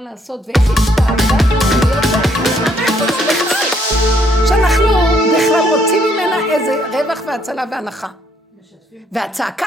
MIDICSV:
0, 0, Header, 1, 8, 480
1, 0, Start_track
1, 0, Tempo, 422535
1, 630, Time_signature, 4, 2, 24, 8
1, 10882, End_track
2, 0, Start_track
2, 0, Title_t, "Ambient pad"
2, 0, Program_c, 0, 92
2, 630, Note_on_c, 0, 64, 80
2, 749, Note_on_c, 0, 69, 82
2, 1090, Note_on_c, 0, 76, 74
2, 2550, Note_off_c, 0, 64, 0
2, 2550, Note_off_c, 0, 69, 0
2, 2550, Note_off_c, 0, 76, 0
2, 2551, Note_on_c, 0, 65, 88
2, 2752, Note_on_c, 0, 77, 73
2, 4230, Note_off_c, 0, 65, 0
2, 4230, Note_off_c, 0, 77, 0
2, 4230, Note_on_c, 0, 64, 78
2, 4302, Note_on_c, 0, 69, 79
2, 4614, Note_on_c, 0, 76, 80
2, 8001, Note_off_c, 0, 64, 0
2, 8073, Note_off_c, 0, 69, 0
2, 8384, Note_off_c, 0, 76, 0
2, 10882, End_track
3, 0, Start_track
3, 0, Title_t, "Synth drone"
3, 0, Program_c, 1, 95
3, 630, Note_on_c, 1, 57, 81
3, 630, Note_on_c, 1, 69, 79
3, 4230, Note_off_c, 1, 57, 0
3, 4230, Note_off_c, 1, 69, 0
3, 10882, End_track
4, 0, Start_track
4, 0, Title_t, "Digital synth lead"
4, 0, Program_c, 2, 84
4, 630, Note_on_c, 2, 69, 97
4, 708, Note_off_c, 2, 69, 0
4, 750, Note_on_c, 2, 57, 65
4, 828, Note_off_c, 2, 57, 0
4, 870, Note_on_c, 2, 57, 68
4, 948, Note_off_c, 2, 57, 0
4, 989, Note_on_c, 2, 69, 90
4, 1068, Note_off_c, 2, 69, 0
4, 1110, Note_on_c, 2, 57, 64
4, 1188, Note_off_c, 2, 57, 0
4, 1229, Note_on_c, 2, 57, 66
4, 1308, Note_off_c, 2, 57, 0
4, 1350, Note_on_c, 2, 69, 90
4, 1428, Note_off_c, 2, 69, 0
4, 1470, Note_on_c, 2, 57, 64
4, 1548, Note_off_c, 2, 57, 0
4, 1589, Note_on_c, 2, 57, 65
4, 1668, Note_off_c, 2, 57, 0
4, 1709, Note_on_c, 2, 69, 92
4, 1788, Note_off_c, 2, 69, 0
4, 1830, Note_on_c, 2, 57, 64
4, 1908, Note_off_c, 2, 57, 0
4, 1950, Note_on_c, 2, 57, 67
4, 2028, Note_off_c, 2, 57, 0
4, 2070, Note_on_c, 2, 70, 90
4, 2148, Note_off_c, 2, 70, 0
4, 2190, Note_on_c, 2, 57, 66
4, 2268, Note_off_c, 2, 57, 0
4, 2310, Note_on_c, 2, 69, 97
4, 2388, Note_off_c, 2, 69, 0
4, 2430, Note_on_c, 2, 58, 65
4, 2508, Note_off_c, 2, 58, 0
4, 2550, Note_on_c, 2, 58, 65
4, 2628, Note_off_c, 2, 58, 0
4, 2669, Note_on_c, 2, 58, 66
4, 2748, Note_off_c, 2, 58, 0
4, 2790, Note_on_c, 2, 72, 98
4, 2868, Note_off_c, 2, 72, 0
4, 2910, Note_on_c, 2, 58, 64
4, 2988, Note_off_c, 2, 58, 0
4, 3030, Note_on_c, 2, 58, 66
4, 3108, Note_off_c, 2, 58, 0
4, 3150, Note_on_c, 2, 58, 66
4, 3228, Note_off_c, 2, 58, 0
4, 3270, Note_on_c, 2, 69, 91
4, 3348, Note_off_c, 2, 69, 0
4, 3390, Note_on_c, 2, 58, 65
4, 3468, Note_off_c, 2, 58, 0
4, 3510, Note_on_c, 2, 58, 66
4, 3588, Note_off_c, 2, 58, 0
4, 4230, Note_on_c, 2, 69, 107
4, 8001, Note_off_c, 2, 69, 0
4, 10882, End_track
5, 0, Start_track
5, 0, Title_t, "Synth arpeggio sound"
5, 0, Program_c, 3, 84
5, 630, Note_on_c, 3, 57, 78
5, 741, Note_off_c, 3, 57, 0
5, 870, Note_on_c, 3, 57, 75
5, 981, Note_off_c, 3, 57, 0
5, 1110, Note_on_c, 3, 70, 82
5, 1155, Note_off_c, 3, 70, 0
5, 1230, Note_on_c, 3, 58, 98
5, 1304, Note_off_c, 3, 58, 0
5, 1350, Note_on_c, 3, 57, 79
5, 1457, Note_off_c, 3, 57, 0
5, 1470, Note_on_c, 3, 57, 76
5, 1515, Note_off_c, 3, 57, 0
5, 1710, Note_on_c, 3, 69, 103
5, 1754, Note_off_c, 3, 69, 0
5, 1830, Note_on_c, 3, 55, 96
5, 1875, Note_off_c, 3, 55, 0
5, 1950, Note_on_c, 3, 55, 75
5, 2024, Note_off_c, 3, 55, 0
5, 2069, Note_on_c, 3, 57, 81
5, 2181, Note_off_c, 3, 57, 0
5, 2310, Note_on_c, 3, 57, 79
5, 2421, Note_off_c, 3, 57, 0
5, 2550, Note_on_c, 3, 72, 82
5, 2595, Note_off_c, 3, 72, 0
5, 2670, Note_on_c, 3, 60, 99
5, 2744, Note_off_c, 3, 60, 0
5, 2790, Note_on_c, 3, 58, 78
5, 2896, Note_off_c, 3, 58, 0
5, 2910, Note_on_c, 3, 58, 75
5, 2954, Note_off_c, 3, 58, 0
5, 3150, Note_on_c, 3, 70, 104
5, 3194, Note_off_c, 3, 70, 0
5, 3270, Note_on_c, 3, 57, 108
5, 3315, Note_off_c, 3, 57, 0
5, 3390, Note_on_c, 3, 57, 79
5, 3464, Note_off_c, 3, 57, 0
5, 3509, Note_on_c, 3, 58, 86
5, 3621, Note_off_c, 3, 58, 0
5, 3750, Note_on_c, 3, 58, 74
5, 3861, Note_off_c, 3, 58, 0
5, 3990, Note_on_c, 3, 72, 86
5, 4034, Note_off_c, 3, 72, 0
5, 4110, Note_on_c, 3, 60, 105
5, 4184, Note_off_c, 3, 60, 0
5, 4230, Note_on_c, 3, 57, 100
5, 4676, Note_off_c, 3, 57, 0
5, 10882, End_track
6, 0, Start_track
6, 0, Title_t, "Analog synth bass"
6, 0, Program_c, 4, 38
6, 750, Note_on_c, 4, 33, 88
6, 830, Note_off_c, 4, 33, 0
6, 870, Note_on_c, 4, 33, 102
6, 950, Note_off_c, 4, 33, 0
6, 990, Note_on_c, 4, 33, 93
6, 1070, Note_off_c, 4, 33, 0
6, 1230, Note_on_c, 4, 33, 85
6, 1310, Note_off_c, 4, 33, 0
6, 1350, Note_on_c, 4, 33, 99
6, 1430, Note_off_c, 4, 33, 0
6, 1470, Note_on_c, 4, 33, 89
6, 1550, Note_off_c, 4, 33, 0
6, 1709, Note_on_c, 4, 33, 85
6, 1790, Note_off_c, 4, 33, 0
6, 1829, Note_on_c, 4, 33, 99
6, 1910, Note_off_c, 4, 33, 0
6, 1949, Note_on_c, 4, 33, 93
6, 2030, Note_off_c, 4, 33, 0
6, 2190, Note_on_c, 4, 33, 84
6, 2270, Note_off_c, 4, 33, 0
6, 2310, Note_on_c, 4, 33, 97
6, 2390, Note_off_c, 4, 33, 0
6, 2430, Note_on_c, 4, 33, 92
6, 2510, Note_off_c, 4, 33, 0
6, 2670, Note_on_c, 4, 34, 91
6, 2750, Note_off_c, 4, 34, 0
6, 2790, Note_on_c, 4, 34, 99
6, 2870, Note_off_c, 4, 34, 0
6, 2910, Note_on_c, 4, 34, 93
6, 2990, Note_off_c, 4, 34, 0
6, 3150, Note_on_c, 4, 34, 88
6, 3230, Note_off_c, 4, 34, 0
6, 3269, Note_on_c, 4, 34, 98
6, 3350, Note_off_c, 4, 34, 0
6, 3390, Note_on_c, 4, 34, 91
6, 3470, Note_off_c, 4, 34, 0
6, 3630, Note_on_c, 4, 34, 88
6, 3710, Note_off_c, 4, 34, 0
6, 3750, Note_on_c, 4, 34, 98
6, 3830, Note_off_c, 4, 34, 0
6, 3870, Note_on_c, 4, 34, 91
6, 3950, Note_off_c, 4, 34, 0
6, 4110, Note_on_c, 4, 34, 89
6, 4190, Note_off_c, 4, 34, 0
6, 4230, Note_on_c, 4, 33, 100
6, 5864, Note_off_c, 4, 33, 0
6, 10882, End_track
7, 0, Start_track
7, 0, Title_t, "Riser"
7, 0, Program_c, 5, 103
7, 630, Note_on_c, 5, 60, 79
7, 4470, Note_off_c, 5, 60, 0
7, 10882, End_track
8, 0, Start_track
8, 0, Title_t, "Drums"
8, 630, Note_on_c, 9, 36, 117
8, 630, Note_on_c, 9, 38, 50
8, 630, Note_on_c, 9, 42, 84
8, 630, Note_on_c, 9, 54, 52
8, 630, Note_on_c, 9, 76, 38
8, 743, Note_off_c, 9, 54, 0
8, 744, Note_off_c, 9, 36, 0
8, 744, Note_off_c, 9, 38, 0
8, 744, Note_off_c, 9, 42, 0
8, 744, Note_off_c, 9, 76, 0
8, 750, Note_on_c, 9, 42, 39
8, 753, Note_on_c, 9, 54, 34
8, 864, Note_off_c, 9, 42, 0
8, 866, Note_off_c, 9, 54, 0
8, 869, Note_on_c, 9, 54, 90
8, 870, Note_on_c, 9, 46, 106
8, 870, Note_on_c, 9, 76, 75
8, 983, Note_off_c, 9, 54, 0
8, 984, Note_off_c, 9, 46, 0
8, 984, Note_off_c, 9, 76, 0
8, 989, Note_on_c, 9, 54, 38
8, 990, Note_on_c, 9, 42, 54
8, 1103, Note_off_c, 9, 54, 0
8, 1104, Note_off_c, 9, 42, 0
8, 1108, Note_on_c, 9, 54, 50
8, 1110, Note_on_c, 9, 36, 116
8, 1110, Note_on_c, 9, 42, 77
8, 1221, Note_off_c, 9, 54, 0
8, 1224, Note_off_c, 9, 36, 0
8, 1224, Note_off_c, 9, 42, 0
8, 1230, Note_on_c, 9, 76, 37
8, 1344, Note_off_c, 9, 76, 0
8, 1350, Note_on_c, 9, 38, 54
8, 1350, Note_on_c, 9, 46, 100
8, 1355, Note_on_c, 9, 54, 102
8, 1464, Note_off_c, 9, 38, 0
8, 1464, Note_off_c, 9, 46, 0
8, 1466, Note_off_c, 9, 54, 0
8, 1466, Note_on_c, 9, 54, 40
8, 1470, Note_on_c, 9, 42, 56
8, 1470, Note_on_c, 9, 76, 72
8, 1580, Note_off_c, 9, 54, 0
8, 1584, Note_off_c, 9, 42, 0
8, 1584, Note_off_c, 9, 76, 0
8, 1590, Note_on_c, 9, 36, 114
8, 1590, Note_on_c, 9, 38, 61
8, 1590, Note_on_c, 9, 42, 86
8, 1594, Note_on_c, 9, 54, 52
8, 1704, Note_off_c, 9, 36, 0
8, 1704, Note_off_c, 9, 38, 0
8, 1704, Note_off_c, 9, 42, 0
8, 1708, Note_off_c, 9, 54, 0
8, 1822, Note_on_c, 9, 54, 84
8, 1830, Note_on_c, 9, 46, 110
8, 1830, Note_on_c, 9, 76, 39
8, 1936, Note_off_c, 9, 54, 0
8, 1944, Note_off_c, 9, 46, 0
8, 1944, Note_off_c, 9, 76, 0
8, 1950, Note_on_c, 9, 38, 56
8, 1950, Note_on_c, 9, 42, 55
8, 1952, Note_on_c, 9, 54, 39
8, 2063, Note_off_c, 9, 38, 0
8, 2063, Note_off_c, 9, 42, 0
8, 2066, Note_off_c, 9, 54, 0
8, 2070, Note_on_c, 9, 36, 116
8, 2070, Note_on_c, 9, 42, 81
8, 2070, Note_on_c, 9, 76, 75
8, 2071, Note_on_c, 9, 54, 52
8, 2183, Note_off_c, 9, 42, 0
8, 2183, Note_off_c, 9, 76, 0
8, 2184, Note_off_c, 9, 36, 0
8, 2184, Note_off_c, 9, 54, 0
8, 2190, Note_on_c, 9, 42, 40
8, 2196, Note_on_c, 9, 54, 38
8, 2303, Note_off_c, 9, 42, 0
8, 2309, Note_off_c, 9, 54, 0
8, 2310, Note_on_c, 9, 38, 68
8, 2310, Note_on_c, 9, 46, 104
8, 2310, Note_on_c, 9, 54, 94
8, 2423, Note_off_c, 9, 38, 0
8, 2423, Note_off_c, 9, 46, 0
8, 2423, Note_off_c, 9, 54, 0
8, 2427, Note_on_c, 9, 54, 42
8, 2430, Note_on_c, 9, 42, 56
8, 2430, Note_on_c, 9, 76, 38
8, 2540, Note_off_c, 9, 54, 0
8, 2543, Note_off_c, 9, 42, 0
8, 2543, Note_off_c, 9, 76, 0
8, 2547, Note_on_c, 9, 54, 59
8, 2550, Note_on_c, 9, 36, 126
8, 2550, Note_on_c, 9, 38, 77
8, 2550, Note_on_c, 9, 42, 81
8, 2661, Note_off_c, 9, 54, 0
8, 2663, Note_off_c, 9, 36, 0
8, 2663, Note_off_c, 9, 38, 0
8, 2663, Note_off_c, 9, 42, 0
8, 2670, Note_on_c, 9, 42, 38
8, 2670, Note_on_c, 9, 54, 35
8, 2670, Note_on_c, 9, 76, 78
8, 2784, Note_off_c, 9, 42, 0
8, 2784, Note_off_c, 9, 54, 0
8, 2784, Note_off_c, 9, 76, 0
8, 2790, Note_on_c, 9, 38, 80
8, 2790, Note_on_c, 9, 46, 109
8, 2791, Note_on_c, 9, 54, 90
8, 2904, Note_off_c, 9, 38, 0
8, 2904, Note_off_c, 9, 46, 0
8, 2905, Note_off_c, 9, 54, 0
8, 2908, Note_on_c, 9, 54, 36
8, 2910, Note_on_c, 9, 42, 54
8, 3022, Note_off_c, 9, 54, 0
8, 3024, Note_off_c, 9, 42, 0
8, 3030, Note_on_c, 9, 36, 127
8, 3030, Note_on_c, 9, 38, 79
8, 3030, Note_on_c, 9, 42, 77
8, 3030, Note_on_c, 9, 76, 38
8, 3031, Note_on_c, 9, 54, 62
8, 3143, Note_off_c, 9, 36, 0
8, 3144, Note_off_c, 9, 38, 0
8, 3144, Note_off_c, 9, 42, 0
8, 3144, Note_off_c, 9, 76, 0
8, 3145, Note_off_c, 9, 54, 0
8, 3270, Note_on_c, 9, 38, 86
8, 3270, Note_on_c, 9, 46, 108
8, 3270, Note_on_c, 9, 76, 74
8, 3275, Note_on_c, 9, 54, 95
8, 3384, Note_off_c, 9, 38, 0
8, 3384, Note_off_c, 9, 46, 0
8, 3384, Note_off_c, 9, 76, 0
8, 3389, Note_off_c, 9, 54, 0
8, 3390, Note_on_c, 9, 42, 54
8, 3404, Note_on_c, 9, 54, 39
8, 3504, Note_off_c, 9, 42, 0
8, 3510, Note_on_c, 9, 36, 127
8, 3510, Note_on_c, 9, 38, 93
8, 3510, Note_on_c, 9, 42, 81
8, 3516, Note_off_c, 9, 54, 0
8, 3516, Note_on_c, 9, 54, 53
8, 3623, Note_off_c, 9, 36, 0
8, 3623, Note_off_c, 9, 38, 0
8, 3623, Note_off_c, 9, 42, 0
8, 3629, Note_off_c, 9, 54, 0
8, 3630, Note_on_c, 9, 38, 84
8, 3630, Note_on_c, 9, 76, 39
8, 3744, Note_off_c, 9, 38, 0
8, 3744, Note_off_c, 9, 76, 0
8, 3750, Note_on_c, 9, 38, 99
8, 3750, Note_on_c, 9, 46, 111
8, 3750, Note_on_c, 9, 54, 89
8, 3863, Note_off_c, 9, 38, 0
8, 3863, Note_off_c, 9, 46, 0
8, 3864, Note_off_c, 9, 54, 0
8, 3870, Note_on_c, 9, 38, 85
8, 3870, Note_on_c, 9, 76, 77
8, 3875, Note_on_c, 9, 54, 40
8, 3983, Note_off_c, 9, 38, 0
8, 3983, Note_off_c, 9, 76, 0
8, 3989, Note_off_c, 9, 54, 0
8, 3990, Note_on_c, 9, 36, 123
8, 3990, Note_on_c, 9, 38, 99
8, 3990, Note_on_c, 9, 42, 80
8, 3993, Note_on_c, 9, 54, 53
8, 4102, Note_off_c, 9, 54, 0
8, 4102, Note_on_c, 9, 54, 42
8, 4103, Note_off_c, 9, 36, 0
8, 4103, Note_off_c, 9, 38, 0
8, 4103, Note_off_c, 9, 42, 0
8, 4110, Note_on_c, 9, 38, 93
8, 4110, Note_on_c, 9, 42, 40
8, 4216, Note_off_c, 9, 54, 0
8, 4223, Note_off_c, 9, 38, 0
8, 4223, Note_off_c, 9, 42, 0
8, 4228, Note_on_c, 9, 54, 99
8, 4229, Note_on_c, 9, 49, 90
8, 4230, Note_on_c, 9, 36, 114
8, 4341, Note_off_c, 9, 54, 0
8, 4343, Note_off_c, 9, 36, 0
8, 4343, Note_off_c, 9, 49, 0
8, 4353, Note_on_c, 9, 54, 46
8, 4467, Note_off_c, 9, 54, 0
8, 10882, End_track
0, 0, End_of_file